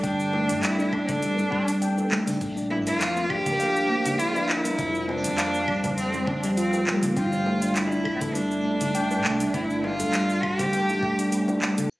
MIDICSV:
0, 0, Header, 1, 6, 480
1, 0, Start_track
1, 0, Tempo, 594059
1, 31, Time_signature, 4, 2, 24, 8
1, 9613, End_track
2, 0, Start_track
2, 0, Title_t, "Cello"
2, 0, Program_c, 0, 42
2, 30, Note_on_c, 0, 62, 113
2, 507, Note_on_c, 0, 64, 102
2, 519, Note_off_c, 0, 62, 0
2, 749, Note_on_c, 0, 62, 112
2, 761, Note_off_c, 0, 64, 0
2, 1710, Note_off_c, 0, 62, 0
2, 2187, Note_on_c, 0, 64, 103
2, 2246, Note_off_c, 0, 64, 0
2, 2318, Note_on_c, 0, 65, 114
2, 2667, Note_on_c, 0, 67, 127
2, 2679, Note_off_c, 0, 65, 0
2, 3382, Note_on_c, 0, 65, 114
2, 3394, Note_off_c, 0, 67, 0
2, 3624, Note_on_c, 0, 64, 112
2, 3636, Note_off_c, 0, 65, 0
2, 4104, Note_on_c, 0, 62, 117
2, 4116, Note_off_c, 0, 64, 0
2, 4816, Note_off_c, 0, 62, 0
2, 4820, Note_on_c, 0, 60, 96
2, 5059, Note_on_c, 0, 62, 85
2, 5071, Note_off_c, 0, 60, 0
2, 5298, Note_off_c, 0, 62, 0
2, 5303, Note_on_c, 0, 60, 97
2, 5650, Note_off_c, 0, 60, 0
2, 5784, Note_on_c, 0, 65, 94
2, 6263, Note_on_c, 0, 64, 103
2, 6276, Note_off_c, 0, 65, 0
2, 6741, Note_on_c, 0, 62, 106
2, 6753, Note_off_c, 0, 64, 0
2, 7705, Note_on_c, 0, 64, 102
2, 7717, Note_off_c, 0, 62, 0
2, 7952, Note_on_c, 0, 65, 111
2, 7964, Note_off_c, 0, 64, 0
2, 8427, Note_on_c, 0, 67, 109
2, 8439, Note_off_c, 0, 65, 0
2, 9389, Note_off_c, 0, 67, 0
2, 9613, End_track
3, 0, Start_track
3, 0, Title_t, "Handpan"
3, 0, Program_c, 1, 114
3, 27, Note_on_c, 1, 79, 100
3, 258, Note_off_c, 1, 79, 0
3, 267, Note_on_c, 1, 57, 78
3, 392, Note_off_c, 1, 57, 0
3, 398, Note_on_c, 1, 62, 79
3, 504, Note_off_c, 1, 62, 0
3, 636, Note_on_c, 1, 62, 110
3, 743, Note_off_c, 1, 62, 0
3, 878, Note_on_c, 1, 69, 76
3, 979, Note_off_c, 1, 69, 0
3, 988, Note_on_c, 1, 55, 81
3, 1218, Note_off_c, 1, 55, 0
3, 1230, Note_on_c, 1, 62, 77
3, 1353, Note_off_c, 1, 62, 0
3, 1469, Note_on_c, 1, 79, 103
3, 1699, Note_off_c, 1, 79, 0
3, 1708, Note_on_c, 1, 57, 75
3, 1833, Note_off_c, 1, 57, 0
3, 1839, Note_on_c, 1, 62, 77
3, 1945, Note_off_c, 1, 62, 0
3, 2077, Note_on_c, 1, 62, 97
3, 2184, Note_off_c, 1, 62, 0
3, 2317, Note_on_c, 1, 70, 79
3, 2418, Note_off_c, 1, 70, 0
3, 2428, Note_on_c, 1, 53, 81
3, 2658, Note_off_c, 1, 53, 0
3, 2668, Note_on_c, 1, 62, 77
3, 2792, Note_off_c, 1, 62, 0
3, 2905, Note_on_c, 1, 77, 100
3, 3137, Note_off_c, 1, 77, 0
3, 3146, Note_on_c, 1, 58, 79
3, 3272, Note_off_c, 1, 58, 0
3, 3276, Note_on_c, 1, 62, 73
3, 3383, Note_off_c, 1, 62, 0
3, 3516, Note_on_c, 1, 62, 91
3, 3623, Note_off_c, 1, 62, 0
3, 3757, Note_on_c, 1, 70, 81
3, 3858, Note_off_c, 1, 70, 0
3, 3866, Note_on_c, 1, 53, 91
3, 4097, Note_off_c, 1, 53, 0
3, 4106, Note_on_c, 1, 60, 78
3, 4231, Note_off_c, 1, 60, 0
3, 4345, Note_on_c, 1, 77, 102
3, 4577, Note_off_c, 1, 77, 0
3, 4587, Note_on_c, 1, 55, 72
3, 4712, Note_off_c, 1, 55, 0
3, 4718, Note_on_c, 1, 60, 75
3, 4824, Note_off_c, 1, 60, 0
3, 4957, Note_on_c, 1, 60, 96
3, 5064, Note_off_c, 1, 60, 0
3, 5199, Note_on_c, 1, 55, 90
3, 5299, Note_off_c, 1, 55, 0
3, 5311, Note_on_c, 1, 65, 97
3, 5434, Note_off_c, 1, 65, 0
3, 5550, Note_on_c, 1, 67, 76
3, 5667, Note_off_c, 1, 67, 0
3, 5790, Note_on_c, 1, 79, 103
3, 6020, Note_off_c, 1, 79, 0
3, 6030, Note_on_c, 1, 57, 79
3, 6153, Note_off_c, 1, 57, 0
3, 6158, Note_on_c, 1, 62, 84
3, 6264, Note_off_c, 1, 62, 0
3, 6397, Note_on_c, 1, 62, 99
3, 6504, Note_off_c, 1, 62, 0
3, 6638, Note_on_c, 1, 69, 77
3, 6739, Note_off_c, 1, 69, 0
3, 6750, Note_on_c, 1, 55, 76
3, 6980, Note_off_c, 1, 55, 0
3, 6988, Note_on_c, 1, 62, 79
3, 7113, Note_off_c, 1, 62, 0
3, 7230, Note_on_c, 1, 79, 102
3, 7460, Note_off_c, 1, 79, 0
3, 7471, Note_on_c, 1, 57, 79
3, 7594, Note_off_c, 1, 57, 0
3, 7600, Note_on_c, 1, 62, 82
3, 7705, Note_off_c, 1, 62, 0
3, 7840, Note_on_c, 1, 62, 102
3, 7945, Note_off_c, 1, 62, 0
3, 8080, Note_on_c, 1, 69, 83
3, 8180, Note_off_c, 1, 69, 0
3, 8191, Note_on_c, 1, 55, 83
3, 8420, Note_off_c, 1, 55, 0
3, 8430, Note_on_c, 1, 62, 71
3, 8553, Note_off_c, 1, 62, 0
3, 8669, Note_on_c, 1, 79, 103
3, 8899, Note_off_c, 1, 79, 0
3, 8910, Note_on_c, 1, 57, 80
3, 9033, Note_off_c, 1, 57, 0
3, 9038, Note_on_c, 1, 62, 71
3, 9144, Note_off_c, 1, 62, 0
3, 9278, Note_on_c, 1, 62, 93
3, 9385, Note_off_c, 1, 62, 0
3, 9517, Note_on_c, 1, 69, 80
3, 9613, Note_off_c, 1, 69, 0
3, 9613, End_track
4, 0, Start_track
4, 0, Title_t, "Ambient pad"
4, 0, Program_c, 2, 92
4, 0, Note_on_c, 2, 55, 83
4, 0, Note_on_c, 2, 69, 77
4, 25, Note_on_c, 2, 60, 91
4, 1916, Note_off_c, 2, 69, 0
4, 1917, Note_off_c, 2, 55, 0
4, 1929, Note_off_c, 2, 60, 0
4, 1951, Note_on_c, 2, 53, 86
4, 1951, Note_on_c, 2, 58, 77
4, 1951, Note_on_c, 2, 62, 89
4, 3852, Note_off_c, 2, 53, 0
4, 3852, Note_off_c, 2, 58, 0
4, 3852, Note_off_c, 2, 62, 0
4, 3871, Note_on_c, 2, 53, 78
4, 3871, Note_on_c, 2, 55, 80
4, 3873, Note_on_c, 2, 60, 92
4, 5772, Note_off_c, 2, 53, 0
4, 5772, Note_off_c, 2, 55, 0
4, 5773, Note_off_c, 2, 60, 0
4, 5792, Note_on_c, 2, 62, 90
4, 5794, Note_on_c, 2, 55, 84
4, 5794, Note_on_c, 2, 57, 73
4, 9600, Note_off_c, 2, 55, 0
4, 9600, Note_off_c, 2, 57, 0
4, 9613, Note_off_c, 2, 62, 0
4, 9613, End_track
5, 0, Start_track
5, 0, Title_t, "Upright bass"
5, 0, Program_c, 3, 32
5, 30, Note_on_c, 3, 31, 89
5, 401, Note_on_c, 3, 43, 84
5, 413, Note_off_c, 3, 31, 0
5, 1883, Note_off_c, 3, 43, 0
5, 1949, Note_on_c, 3, 34, 100
5, 2318, Note_off_c, 3, 34, 0
5, 2318, Note_on_c, 3, 29, 89
5, 3802, Note_off_c, 3, 29, 0
5, 3869, Note_on_c, 3, 29, 93
5, 4241, Note_on_c, 3, 41, 82
5, 4253, Note_off_c, 3, 29, 0
5, 5723, Note_off_c, 3, 41, 0
5, 5790, Note_on_c, 3, 31, 94
5, 7472, Note_off_c, 3, 31, 0
5, 7472, Note_on_c, 3, 36, 79
5, 7626, Note_off_c, 3, 36, 0
5, 7710, Note_on_c, 3, 31, 95
5, 8080, Note_on_c, 3, 43, 86
5, 8092, Note_off_c, 3, 31, 0
5, 9563, Note_off_c, 3, 43, 0
5, 9613, End_track
6, 0, Start_track
6, 0, Title_t, "Drums"
6, 29, Note_on_c, 9, 36, 118
6, 30, Note_on_c, 9, 46, 46
6, 31, Note_on_c, 9, 69, 60
6, 110, Note_off_c, 9, 36, 0
6, 111, Note_off_c, 9, 46, 0
6, 111, Note_off_c, 9, 69, 0
6, 159, Note_on_c, 9, 69, 38
6, 240, Note_off_c, 9, 69, 0
6, 270, Note_on_c, 9, 60, 67
6, 271, Note_on_c, 9, 63, 34
6, 350, Note_off_c, 9, 60, 0
6, 352, Note_off_c, 9, 63, 0
6, 396, Note_on_c, 9, 63, 37
6, 399, Note_on_c, 9, 46, 58
6, 399, Note_on_c, 9, 69, 69
6, 477, Note_off_c, 9, 63, 0
6, 479, Note_off_c, 9, 46, 0
6, 480, Note_off_c, 9, 69, 0
6, 510, Note_on_c, 9, 39, 82
6, 510, Note_on_c, 9, 46, 43
6, 510, Note_on_c, 9, 69, 58
6, 590, Note_off_c, 9, 39, 0
6, 590, Note_off_c, 9, 46, 0
6, 591, Note_off_c, 9, 69, 0
6, 641, Note_on_c, 9, 69, 34
6, 722, Note_off_c, 9, 69, 0
6, 749, Note_on_c, 9, 36, 98
6, 749, Note_on_c, 9, 75, 70
6, 830, Note_off_c, 9, 36, 0
6, 830, Note_off_c, 9, 75, 0
6, 878, Note_on_c, 9, 46, 56
6, 879, Note_on_c, 9, 36, 113
6, 879, Note_on_c, 9, 69, 70
6, 881, Note_on_c, 9, 60, 52
6, 884, Note_on_c, 9, 64, 101
6, 959, Note_off_c, 9, 36, 0
6, 959, Note_off_c, 9, 46, 0
6, 960, Note_off_c, 9, 69, 0
6, 962, Note_off_c, 9, 60, 0
6, 965, Note_off_c, 9, 64, 0
6, 990, Note_on_c, 9, 46, 47
6, 990, Note_on_c, 9, 69, 60
6, 1070, Note_off_c, 9, 46, 0
6, 1071, Note_off_c, 9, 69, 0
6, 1119, Note_on_c, 9, 63, 61
6, 1120, Note_on_c, 9, 69, 36
6, 1124, Note_on_c, 9, 60, 53
6, 1199, Note_off_c, 9, 63, 0
6, 1201, Note_off_c, 9, 69, 0
6, 1205, Note_off_c, 9, 60, 0
6, 1229, Note_on_c, 9, 36, 113
6, 1310, Note_off_c, 9, 36, 0
6, 1358, Note_on_c, 9, 46, 56
6, 1359, Note_on_c, 9, 69, 69
6, 1439, Note_off_c, 9, 46, 0
6, 1440, Note_off_c, 9, 69, 0
6, 1470, Note_on_c, 9, 46, 42
6, 1471, Note_on_c, 9, 69, 54
6, 1551, Note_off_c, 9, 46, 0
6, 1552, Note_off_c, 9, 69, 0
6, 1594, Note_on_c, 9, 60, 48
6, 1599, Note_on_c, 9, 69, 32
6, 1675, Note_off_c, 9, 60, 0
6, 1680, Note_off_c, 9, 69, 0
6, 1709, Note_on_c, 9, 39, 84
6, 1715, Note_on_c, 9, 63, 96
6, 1790, Note_off_c, 9, 39, 0
6, 1796, Note_off_c, 9, 63, 0
6, 1835, Note_on_c, 9, 64, 100
6, 1838, Note_on_c, 9, 46, 57
6, 1838, Note_on_c, 9, 69, 69
6, 1916, Note_off_c, 9, 64, 0
6, 1919, Note_off_c, 9, 46, 0
6, 1919, Note_off_c, 9, 69, 0
6, 1949, Note_on_c, 9, 36, 127
6, 1949, Note_on_c, 9, 46, 43
6, 1949, Note_on_c, 9, 69, 61
6, 2029, Note_off_c, 9, 46, 0
6, 2030, Note_off_c, 9, 36, 0
6, 2030, Note_off_c, 9, 69, 0
6, 2078, Note_on_c, 9, 69, 39
6, 2159, Note_off_c, 9, 69, 0
6, 2185, Note_on_c, 9, 60, 65
6, 2266, Note_off_c, 9, 60, 0
6, 2317, Note_on_c, 9, 46, 57
6, 2318, Note_on_c, 9, 63, 37
6, 2318, Note_on_c, 9, 69, 71
6, 2398, Note_off_c, 9, 46, 0
6, 2398, Note_off_c, 9, 63, 0
6, 2399, Note_off_c, 9, 69, 0
6, 2430, Note_on_c, 9, 39, 81
6, 2430, Note_on_c, 9, 46, 43
6, 2431, Note_on_c, 9, 69, 61
6, 2511, Note_off_c, 9, 39, 0
6, 2511, Note_off_c, 9, 46, 0
6, 2512, Note_off_c, 9, 69, 0
6, 2558, Note_on_c, 9, 69, 34
6, 2639, Note_off_c, 9, 69, 0
6, 2667, Note_on_c, 9, 75, 74
6, 2669, Note_on_c, 9, 36, 103
6, 2748, Note_off_c, 9, 75, 0
6, 2750, Note_off_c, 9, 36, 0
6, 2797, Note_on_c, 9, 64, 106
6, 2798, Note_on_c, 9, 36, 115
6, 2798, Note_on_c, 9, 46, 55
6, 2798, Note_on_c, 9, 69, 75
6, 2799, Note_on_c, 9, 60, 51
6, 2878, Note_off_c, 9, 64, 0
6, 2879, Note_off_c, 9, 36, 0
6, 2879, Note_off_c, 9, 46, 0
6, 2879, Note_off_c, 9, 69, 0
6, 2880, Note_off_c, 9, 60, 0
6, 2908, Note_on_c, 9, 46, 42
6, 2908, Note_on_c, 9, 69, 62
6, 2989, Note_off_c, 9, 46, 0
6, 2989, Note_off_c, 9, 69, 0
6, 3038, Note_on_c, 9, 69, 37
6, 3119, Note_off_c, 9, 69, 0
6, 3277, Note_on_c, 9, 46, 54
6, 3278, Note_on_c, 9, 69, 68
6, 3280, Note_on_c, 9, 64, 81
6, 3358, Note_off_c, 9, 46, 0
6, 3358, Note_off_c, 9, 69, 0
6, 3361, Note_off_c, 9, 64, 0
6, 3390, Note_on_c, 9, 46, 42
6, 3390, Note_on_c, 9, 69, 58
6, 3471, Note_off_c, 9, 46, 0
6, 3471, Note_off_c, 9, 69, 0
6, 3521, Note_on_c, 9, 60, 50
6, 3521, Note_on_c, 9, 69, 33
6, 3601, Note_off_c, 9, 60, 0
6, 3602, Note_off_c, 9, 69, 0
6, 3630, Note_on_c, 9, 39, 79
6, 3711, Note_off_c, 9, 39, 0
6, 3756, Note_on_c, 9, 63, 36
6, 3758, Note_on_c, 9, 46, 57
6, 3759, Note_on_c, 9, 69, 69
6, 3837, Note_off_c, 9, 63, 0
6, 3839, Note_off_c, 9, 46, 0
6, 3840, Note_off_c, 9, 69, 0
6, 3867, Note_on_c, 9, 46, 42
6, 3868, Note_on_c, 9, 69, 59
6, 3869, Note_on_c, 9, 36, 122
6, 3948, Note_off_c, 9, 46, 0
6, 3949, Note_off_c, 9, 69, 0
6, 3950, Note_off_c, 9, 36, 0
6, 3997, Note_on_c, 9, 69, 37
6, 4078, Note_off_c, 9, 69, 0
6, 4111, Note_on_c, 9, 63, 34
6, 4112, Note_on_c, 9, 60, 67
6, 4192, Note_off_c, 9, 63, 0
6, 4193, Note_off_c, 9, 60, 0
6, 4237, Note_on_c, 9, 46, 59
6, 4238, Note_on_c, 9, 69, 74
6, 4240, Note_on_c, 9, 63, 38
6, 4318, Note_off_c, 9, 46, 0
6, 4319, Note_off_c, 9, 69, 0
6, 4320, Note_off_c, 9, 63, 0
6, 4349, Note_on_c, 9, 39, 76
6, 4349, Note_on_c, 9, 46, 42
6, 4349, Note_on_c, 9, 69, 58
6, 4429, Note_off_c, 9, 39, 0
6, 4429, Note_off_c, 9, 46, 0
6, 4430, Note_off_c, 9, 69, 0
6, 4478, Note_on_c, 9, 69, 35
6, 4559, Note_off_c, 9, 69, 0
6, 4588, Note_on_c, 9, 75, 75
6, 4589, Note_on_c, 9, 36, 102
6, 4669, Note_off_c, 9, 75, 0
6, 4670, Note_off_c, 9, 36, 0
6, 4718, Note_on_c, 9, 36, 112
6, 4719, Note_on_c, 9, 46, 56
6, 4719, Note_on_c, 9, 69, 65
6, 4720, Note_on_c, 9, 60, 54
6, 4721, Note_on_c, 9, 64, 99
6, 4799, Note_off_c, 9, 36, 0
6, 4799, Note_off_c, 9, 46, 0
6, 4800, Note_off_c, 9, 69, 0
6, 4801, Note_off_c, 9, 60, 0
6, 4801, Note_off_c, 9, 64, 0
6, 4830, Note_on_c, 9, 46, 45
6, 4830, Note_on_c, 9, 69, 58
6, 4910, Note_off_c, 9, 46, 0
6, 4911, Note_off_c, 9, 69, 0
6, 4950, Note_on_c, 9, 60, 50
6, 4958, Note_on_c, 9, 69, 35
6, 4964, Note_on_c, 9, 63, 60
6, 5031, Note_off_c, 9, 60, 0
6, 5039, Note_off_c, 9, 69, 0
6, 5044, Note_off_c, 9, 63, 0
6, 5069, Note_on_c, 9, 36, 115
6, 5073, Note_on_c, 9, 64, 82
6, 5150, Note_off_c, 9, 36, 0
6, 5154, Note_off_c, 9, 64, 0
6, 5200, Note_on_c, 9, 46, 51
6, 5200, Note_on_c, 9, 69, 65
6, 5281, Note_off_c, 9, 46, 0
6, 5281, Note_off_c, 9, 69, 0
6, 5312, Note_on_c, 9, 46, 40
6, 5312, Note_on_c, 9, 69, 58
6, 5392, Note_off_c, 9, 46, 0
6, 5393, Note_off_c, 9, 69, 0
6, 5438, Note_on_c, 9, 60, 51
6, 5440, Note_on_c, 9, 69, 36
6, 5519, Note_off_c, 9, 60, 0
6, 5520, Note_off_c, 9, 69, 0
6, 5550, Note_on_c, 9, 63, 77
6, 5551, Note_on_c, 9, 39, 74
6, 5631, Note_off_c, 9, 63, 0
6, 5632, Note_off_c, 9, 39, 0
6, 5675, Note_on_c, 9, 64, 84
6, 5678, Note_on_c, 9, 46, 55
6, 5679, Note_on_c, 9, 69, 72
6, 5756, Note_off_c, 9, 64, 0
6, 5759, Note_off_c, 9, 46, 0
6, 5760, Note_off_c, 9, 69, 0
6, 5790, Note_on_c, 9, 36, 117
6, 5790, Note_on_c, 9, 46, 43
6, 5790, Note_on_c, 9, 69, 57
6, 5871, Note_off_c, 9, 36, 0
6, 5871, Note_off_c, 9, 46, 0
6, 5871, Note_off_c, 9, 69, 0
6, 5919, Note_on_c, 9, 69, 36
6, 5999, Note_off_c, 9, 69, 0
6, 6030, Note_on_c, 9, 60, 61
6, 6111, Note_off_c, 9, 60, 0
6, 6157, Note_on_c, 9, 46, 55
6, 6158, Note_on_c, 9, 69, 69
6, 6161, Note_on_c, 9, 63, 37
6, 6238, Note_off_c, 9, 46, 0
6, 6239, Note_off_c, 9, 69, 0
6, 6242, Note_off_c, 9, 63, 0
6, 6268, Note_on_c, 9, 39, 72
6, 6268, Note_on_c, 9, 46, 43
6, 6269, Note_on_c, 9, 69, 55
6, 6349, Note_off_c, 9, 39, 0
6, 6349, Note_off_c, 9, 46, 0
6, 6350, Note_off_c, 9, 69, 0
6, 6397, Note_on_c, 9, 69, 33
6, 6478, Note_off_c, 9, 69, 0
6, 6507, Note_on_c, 9, 75, 83
6, 6510, Note_on_c, 9, 36, 98
6, 6588, Note_off_c, 9, 75, 0
6, 6590, Note_off_c, 9, 36, 0
6, 6632, Note_on_c, 9, 64, 100
6, 6637, Note_on_c, 9, 46, 53
6, 6637, Note_on_c, 9, 69, 64
6, 6639, Note_on_c, 9, 36, 113
6, 6640, Note_on_c, 9, 60, 48
6, 6713, Note_off_c, 9, 64, 0
6, 6717, Note_off_c, 9, 46, 0
6, 6718, Note_off_c, 9, 69, 0
6, 6720, Note_off_c, 9, 36, 0
6, 6720, Note_off_c, 9, 60, 0
6, 6748, Note_on_c, 9, 46, 44
6, 6749, Note_on_c, 9, 69, 61
6, 6829, Note_off_c, 9, 46, 0
6, 6830, Note_off_c, 9, 69, 0
6, 6877, Note_on_c, 9, 69, 36
6, 6958, Note_off_c, 9, 69, 0
6, 7117, Note_on_c, 9, 46, 49
6, 7117, Note_on_c, 9, 64, 78
6, 7118, Note_on_c, 9, 69, 62
6, 7198, Note_off_c, 9, 46, 0
6, 7198, Note_off_c, 9, 64, 0
6, 7198, Note_off_c, 9, 69, 0
6, 7230, Note_on_c, 9, 46, 43
6, 7230, Note_on_c, 9, 69, 55
6, 7310, Note_off_c, 9, 46, 0
6, 7311, Note_off_c, 9, 69, 0
6, 7360, Note_on_c, 9, 69, 33
6, 7362, Note_on_c, 9, 60, 52
6, 7441, Note_off_c, 9, 69, 0
6, 7443, Note_off_c, 9, 60, 0
6, 7468, Note_on_c, 9, 39, 74
6, 7549, Note_off_c, 9, 39, 0
6, 7598, Note_on_c, 9, 46, 56
6, 7599, Note_on_c, 9, 69, 69
6, 7606, Note_on_c, 9, 63, 36
6, 7679, Note_off_c, 9, 46, 0
6, 7679, Note_off_c, 9, 69, 0
6, 7687, Note_off_c, 9, 63, 0
6, 7709, Note_on_c, 9, 46, 45
6, 7709, Note_on_c, 9, 69, 53
6, 7710, Note_on_c, 9, 36, 110
6, 7790, Note_off_c, 9, 46, 0
6, 7790, Note_off_c, 9, 69, 0
6, 7791, Note_off_c, 9, 36, 0
6, 7840, Note_on_c, 9, 69, 33
6, 7921, Note_off_c, 9, 69, 0
6, 7950, Note_on_c, 9, 60, 63
6, 7952, Note_on_c, 9, 63, 38
6, 8031, Note_off_c, 9, 60, 0
6, 8033, Note_off_c, 9, 63, 0
6, 8078, Note_on_c, 9, 46, 59
6, 8079, Note_on_c, 9, 69, 68
6, 8088, Note_on_c, 9, 63, 36
6, 8159, Note_off_c, 9, 46, 0
6, 8160, Note_off_c, 9, 69, 0
6, 8169, Note_off_c, 9, 63, 0
6, 8189, Note_on_c, 9, 39, 76
6, 8189, Note_on_c, 9, 46, 44
6, 8189, Note_on_c, 9, 69, 56
6, 8270, Note_off_c, 9, 39, 0
6, 8270, Note_off_c, 9, 46, 0
6, 8270, Note_off_c, 9, 69, 0
6, 8319, Note_on_c, 9, 69, 33
6, 8399, Note_off_c, 9, 69, 0
6, 8429, Note_on_c, 9, 75, 80
6, 8430, Note_on_c, 9, 36, 94
6, 8509, Note_off_c, 9, 75, 0
6, 8511, Note_off_c, 9, 36, 0
6, 8559, Note_on_c, 9, 36, 98
6, 8560, Note_on_c, 9, 46, 57
6, 8560, Note_on_c, 9, 69, 64
6, 8561, Note_on_c, 9, 60, 51
6, 8572, Note_on_c, 9, 64, 87
6, 8640, Note_off_c, 9, 36, 0
6, 8640, Note_off_c, 9, 46, 0
6, 8641, Note_off_c, 9, 69, 0
6, 8642, Note_off_c, 9, 60, 0
6, 8652, Note_off_c, 9, 64, 0
6, 8671, Note_on_c, 9, 46, 46
6, 8672, Note_on_c, 9, 69, 55
6, 8752, Note_off_c, 9, 46, 0
6, 8752, Note_off_c, 9, 69, 0
6, 8799, Note_on_c, 9, 60, 46
6, 8801, Note_on_c, 9, 69, 34
6, 8805, Note_on_c, 9, 63, 59
6, 8880, Note_off_c, 9, 60, 0
6, 8882, Note_off_c, 9, 69, 0
6, 8886, Note_off_c, 9, 63, 0
6, 8910, Note_on_c, 9, 36, 106
6, 8991, Note_off_c, 9, 36, 0
6, 9041, Note_on_c, 9, 46, 54
6, 9041, Note_on_c, 9, 69, 64
6, 9122, Note_off_c, 9, 46, 0
6, 9122, Note_off_c, 9, 69, 0
6, 9149, Note_on_c, 9, 46, 42
6, 9149, Note_on_c, 9, 69, 54
6, 9229, Note_off_c, 9, 46, 0
6, 9230, Note_off_c, 9, 69, 0
6, 9276, Note_on_c, 9, 60, 55
6, 9279, Note_on_c, 9, 69, 29
6, 9357, Note_off_c, 9, 60, 0
6, 9360, Note_off_c, 9, 69, 0
6, 9387, Note_on_c, 9, 63, 75
6, 9388, Note_on_c, 9, 39, 78
6, 9467, Note_off_c, 9, 63, 0
6, 9468, Note_off_c, 9, 39, 0
6, 9518, Note_on_c, 9, 46, 55
6, 9518, Note_on_c, 9, 69, 71
6, 9521, Note_on_c, 9, 64, 83
6, 9599, Note_off_c, 9, 46, 0
6, 9599, Note_off_c, 9, 69, 0
6, 9601, Note_off_c, 9, 64, 0
6, 9613, End_track
0, 0, End_of_file